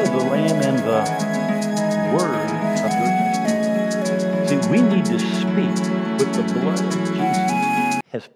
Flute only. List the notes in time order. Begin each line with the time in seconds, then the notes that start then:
Already playing: E5
0.34 E5
0.91 F#5
1.19 E5
1.75 D#5
2.61 E5
2.88 F#5
3.45 D#5
4.02 C#5
7.20 F#5
7.49 G#5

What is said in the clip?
of the Lamb and the word of your testimony. See, we need to speak what the blood of Jesus has